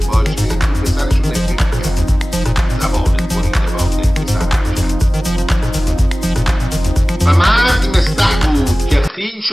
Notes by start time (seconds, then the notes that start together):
Already playing: F3 C4 G#4
0.02 closed hi-hat, shaker
0.13 F2 D#4, kick, closed hi-hat, shaker
0.26 D#3, finger snap, closed hi-hat, shaker
0.38 F1 G#2, open hi-hat, shaker
0.49 F1 F3, cross-stick, closed hi-hat, shaker
0.62 kick, clap, closed hi-hat, shaker
0.75 F2, closed hi-hat, shaker
0.86 F1 F2, open hi-hat, shaker
0.99 closed hi-hat, shaker
1.11 F2, kick, cross-stick, closed hi-hat, shaker
1.23 D#3, closed hi-hat, shaker
1.35 F1 F3, open hi-hat, shaker
1.48 F3, closed hi-hat, shaker
1.60 F3, kick, clap, closed hi-hat, shaker
1.72 A#2, cross-stick, closed hi-hat, shaker
1.84 F1 D#3, open hi-hat, shaker
1.97 D#2, closed hi-hat, shaker
2.08 F2, kick, closed hi-hat, shaker
2.21 finger snap, closed hi-hat, shaker
2.33 F1 F3, open hi-hat, shaker
2.45 F1 A#2, cross-stick, closed hi-hat, shaker
2.57 F3, kick, clap, closed hi-hat, shaker
2.70 A#2, closed hi-hat, shaker
2.81 F1 D#3, open hi-hat, shaker
2.94 D#2, closed hi-hat, shaker
3.06 F2, kick, cross-stick, closed hi-hat, shaker
3.19 F3, finger snap, closed hi-hat, shaker
3.30 F1 F3, open hi-hat, shaker
3.43 F2, closed hi-hat, shaker
3.55 F3, kick, clap, closed hi-hat, shaker
3.67 cross-stick, closed hi-hat, shaker
3.79 F1 F2, open hi-hat, shaker
3.92 closed hi-hat, shaker
4.03 F2, kick, closed hi-hat, shaker
4.16 D#3, finger snap, closed hi-hat, shaker
4.28 F1 G#2, open hi-hat, shaker
4.41 F1 F3, cross-stick, closed hi-hat, shaker
4.52 kick, clap, closed hi-hat, shaker
4.65 F2, closed hi-hat, shaker
4.77 F1 F2, open hi-hat, shaker
4.89 closed hi-hat, shaker
5.01 F2, kick, cross-stick, closed hi-hat, shaker
5.14 D#3, closed hi-hat, shaker
5.25 F1 F3, open hi-hat, shaker
5.38 F3, closed hi-hat, shaker
5.50 F3, kick, clap, closed hi-hat, shaker
5.63 A#2, cross-stick, closed hi-hat, shaker
5.74 F1 D#3, open hi-hat, shaker
5.87 D#2, closed hi-hat, shaker
5.99 F2, kick, closed hi-hat, shaker
6.11 finger snap, closed hi-hat, shaker
6.23 F1 F3, open hi-hat, shaker
6.36 F1 A#2, cross-stick, closed hi-hat, shaker
6.47 F3, kick, clap, closed hi-hat, shaker
6.60 A#2, closed hi-hat, shaker
6.72 F1 D#3, open hi-hat, shaker
6.84 D#2, closed hi-hat, shaker
6.96 F2, kick, cross-stick, closed hi-hat, shaker
7.09 F3, finger snap, closed hi-hat, shaker
7.20 F2 F3, open hi-hat, shaker
7.33 F2, closed hi-hat, shaker
7.45 F3, kick, clap, closed hi-hat, shaker
7.57 cross-stick, closed hi-hat, shaker
7.68 F1 F2, kick, open hi-hat, shaker
7.82 closed hi-hat, shaker
7.94 F2 G#4, kick, closed hi-hat, crash, shaker
8.06 D#3, finger snap, closed hi-hat, shaker
8.18 F1 G#2, open hi-hat, shaker
8.31 F1 F3, cross-stick, closed hi-hat, shaker
8.42 kick, clap, closed hi-hat, shaker
8.55 F2, closed hi-hat, shaker
8.67 F1 F2, open hi-hat, shaker
8.80 closed hi-hat, shaker
8.91 F2, kick, cross-stick, closed hi-hat, shaker
9.04 D#3, closed hi-hat, shaker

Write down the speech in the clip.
باشه او پسرش رو نفرین می‌کرد. زبانت بریده باده پسر همچه حرفی زدی. و مرد مستح بود که خیش